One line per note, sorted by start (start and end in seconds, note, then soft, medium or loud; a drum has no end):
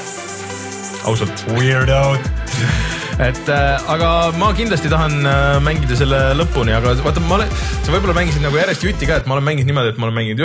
0.00 riser medium
0.06 1.80 G2 medium
0.06 1.80 G3 medium
0.06 3.53 C4 medium
0.06 0.13 G4 medium
0.06 1.80 A4 medium
0.06 1.80 F5 medium
0.06 closed hi-hat medium
0.06 shaker soft
0.17 0.24 F4 medium
0.17 0.24 D5 medium
0.17 shaker soft
0.28 0.35 G4 medium
0.28 open hi-hat loud
0.28 shaker medium
0.39 0.46 G4 medium
0.39 closed hi-hat soft
0.39 shaker soft
0.50 0.56 G4 medium
0.50 0.56 B4 medium
0.50 closed hi-hat medium
0.50 shaker soft
0.61 0.68 G4 medium
0.61 shaker soft
0.72 0.78 G4 medium
0.72 open hi-hat medium
0.72 shaker medium
0.83 0.89 G4 medium
0.83 closed hi-hat soft
0.83 shaker soft
0.94 1.00 G4 medium
0.94 1.00 B4 loud
0.94 closed hi-hat medium
0.94 shaker soft
1.05 1.11 G4 medium
1.05 closed hi-hat soft
1.05 shaker soft
1.16 1.22 G4 medium
1.16 open hi-hat loud
1.16 shaker medium
1.27 1.33 E4 medium
1.27 1.33 G4 medium
1.27 closed hi-hat soft
1.27 shaker soft
1.38 1.44 G4 medium
1.38 closed hi-hat medium
1.38 shaker soft
1.49 1.55 E4 medium
1.49 1.55 G4 medium
1.49 closed hi-hat soft
1.49 shaker soft
1.60 1.66 G4 medium
1.60 open hi-hat medium
1.60 shaker medium
1.71 1.77 G4 medium
1.71 closed hi-hat soft
1.71 shaker soft
1.81 3.55 A2 medium
1.81 5.28 E3 medium
1.81 3.55 A4 medium
1.81 1.88 A4 medium
1.81 1.88 C5 loud
1.81 3.55 E5 medium
1.81 kick loud
1.81 closed hi-hat medium
1.81 shaker soft
1.92 1.99 E4 medium
1.92 shaker soft
2.03 2.10 E4 medium
2.03 open hi-hat loud
2.03 shaker medium
2.14 2.21 C4 medium
2.14 2.21 A4 medium
2.14 closed hi-hat soft
2.14 shaker soft
2.25 2.32 E4 medium
2.25 kick loud
2.25 closed hi-hat medium
2.25 shaker soft
2.36 2.43 E4 medium
2.36 shaker soft
2.47 2.54 G4 medium
2.47 2.54 B4 medium
2.47 open hi-hat medium
2.47 shaker medium
2.58 2.65 E4 medium
2.58 closed hi-hat medium
2.58 shaker soft
2.69 2.76 E4 medium
2.69 kick loud
2.69 closed hi-hat medium
2.69 shaker soft
2.80 2.87 G4 medium
2.80 2.87 B4 medium
2.80 closed hi-hat soft
2.80 shaker soft
2.91 2.98 E4 medium
2.91 open hi-hat loud
2.91 shaker medium
3.02 3.08 A4 medium
3.02 3.08 C5 loud
3.02 closed hi-hat soft
3.02 shaker soft
3.13 3.19 E4 medium
3.13 kick loud
3.13 closed hi-hat medium
3.13 shaker soft
3.24 3.30 E4 medium
3.24 closed hi-hat soft
3.24 shaker soft
3.35 3.41 E4 medium
3.35 3.41 A4 loud
3.35 open hi-hat medium
3.35 shaker medium
3.46 3.52 E4 medium
3.46 closed hi-hat soft
3.46 shaker soft
3.57 5.30 E2 medium
3.57 5.30 B3 medium
3.57 3.63 E4 medium
3.57 5.30 G4 medium
3.57 5.30 B4 medium
3.57 kick loud
3.57 closed hi-hat medium
3.57 shaker soft
3.68 3.74 G4 medium
3.68 3.74 B4 loud
3.68 shaker soft
3.78 3.85 E4 medium
3.78 open hi-hat loud
3.78 shaker medium
3.89 3.96 E4 medium
3.89 closed hi-hat medium
3.89 shaker soft
4.00 4.07 E4 medium
4.00 4.07 A4 loud
4.00 kick loud
4.00 closed hi-hat medium
4.00 shaker soft
4.11 4.18 E4 medium
4.11 shaker soft
4.22 4.29 E4 medium
4.22 open hi-hat medium
4.22 shaker medium
4.33 4.40 E4 medium
4.33 closed hi-hat medium
4.33 shaker soft
4.44 4.51 E4 medium
4.44 4.51 A4 medium
4.44 kick loud
4.44 closed hi-hat medium
4.44 shaker soft
4.55 4.62 E4 medium
4.55 closed hi-hat soft
4.55 shaker soft
4.66 4.73 E4 medium
4.66 open hi-hat medium
4.66 shaker medium
4.77 4.84 E4 medium
4.77 4.84 G4 medium
4.77 closed hi-hat medium
4.77 shaker soft
4.88 4.95 E4 medium
4.88 kick loud
4.88 closed hi-hat medium
4.88 shaker soft
4.99 5.06 E4 medium
4.99 5.06 G4 medium
4.99 closed hi-hat soft
4.99 shaker soft
5.10 5.17 E4 medium
5.10 open hi-hat medium
5.10 shaker medium
5.21 5.27 E4 medium
5.21 closed hi-hat soft
5.21 shaker soft
5.32 7.05 B2 medium
5.32 7.05 F3 medium
5.32 7.05 D4 medium
5.32 7.05 B4 medium
5.32 5.38 D5 medium
5.32 5.38 F5 loud
5.32 8.35 F5 medium
5.32 kick loud
5.32 closed hi-hat medium
5.32 shaker soft
5.43 5.49 F4 medium
5.43 shaker soft
5.54 5.60 F4 medium
5.54 kick loud
5.54 open hi-hat loud
5.54 shaker medium
5.65 5.71 B4 medium
5.65 5.71 D5 medium
5.65 closed hi-hat medium
5.65 shaker soft
5.76 5.82 F4 medium
5.76 kick loud
5.76 closed hi-hat medium
5.76 shaker soft
5.87 5.93 F4 medium
5.87 shaker soft
5.97 6.04 G4 medium
5.97 6.04 E5 loud
5.97 kick loud
5.97 open hi-hat medium
5.97 shaker medium
6.08 6.15 F4 medium
6.08 closed hi-hat medium
6.08 shaker soft
6.19 6.26 F4 medium
6.19 kick loud
6.19 closed hi-hat medium
6.19 shaker soft
6.30 6.37 G4 medium
6.30 6.37 E5 medium
6.30 closed hi-hat soft
6.30 shaker soft
6.41 6.48 F4 medium
6.41 kick loud
6.41 open hi-hat loud
6.41 shaker medium
6.52 6.59 D5 medium
6.52 6.59 F5 loud
6.52 closed hi-hat medium
6.52 shaker soft
6.63 6.70 F4 medium
6.63 kick loud
6.63 closed hi-hat medium
6.63 shaker soft
6.74 6.81 F4 medium
6.74 closed hi-hat soft
6.74 shaker soft
6.85 6.92 F4 medium
6.85 6.92 D5 loud
6.85 kick loud
6.85 open hi-hat medium
6.85 shaker medium
6.96 7.03 G4 medium
6.96 closed hi-hat medium
6.96 shaker soft
7.07 8.37 G2 medium
7.07 8.37 G3 medium
7.07 8.37 C4 medium
7.07 7.14 G4 medium
7.07 8.37 A4 medium
7.07 kick loud
7.07 closed hi-hat medium
7.07 shaker soft
7.18 7.25 D5 medium
7.18 7.25 F5 loud
7.18 kick medium
7.18 closed hi-hat soft
7.18 shaker soft
7.29 7.36 G4 medium
7.29 kick loud
7.29 open hi-hat loud
7.29 shaker medium
7.40 7.47 G4 medium
7.40 kick medium
7.40 closed hi-hat medium
7.40 shaker soft
7.51 7.57 F4 medium
7.51 7.57 D5 loud
7.51 kick loud
7.51 closed hi-hat medium
7.51 shaker soft
7.62 7.68 G4 medium
7.62 kick medium
7.62 shaker soft
7.73 7.79 G4 medium
7.73 kick loud
7.73 open hi-hat medium
7.73 shaker medium
7.84 7.90 G4 medium
7.84 kick medium
7.84 closed hi-hat medium
7.84 shaker soft
7.95 8.01 A4 medium
7.95 8.01 C5 medium
7.95 kick loud
7.95 closed hi-hat medium
7.95 reverse cymbal medium
7.95 shaker soft
8.06 8.12 G4 medium
8.06 kick medium
8.06 closed hi-hat soft
8.06 shaker soft
8.17 8.23 G4 medium
8.17 kick loud
8.17 open hi-hat loud
8.17 shaker medium
8.28 8.34 G4 medium
8.28 8.34 B4 loud
8.28 kick medium
8.28 closed hi-hat medium
8.28 shaker soft
8.49 snare medium
8.60 snare medium
8.71 snare medium
8.82 9.21 E3 medium
8.82 9.21 A3 medium
8.82 9.21 C4 medium
8.82 8.89 A4 medium
8.82 8.89 C5 loud
8.82 kick loud
8.82 closed hi-hat medium
8.82 crash loud
8.82 shaker soft
8.93 9.00 A1 medium
8.93 9.00 E4 medium
8.93 shaker soft
9.04 9.11 A1 loud
9.04 9.11 E4 medium
9.04 open hi-hat loud
9.04 shaker medium
9.15 9.21 A1 loud
9.15 9.21 C4 medium
9.15 9.21 A4 medium
9.15 closed hi-hat medium
9.15 shaker soft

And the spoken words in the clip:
ausalt. Weirdo'd et äh, aga ma kindlasti tahan äh, mängida selle lõpuni, aga vaata, ma olen, sa võib-olla mängisid nagu järjest jutti ka, et ma olen mänginud niimoodi, et ma olen mänginud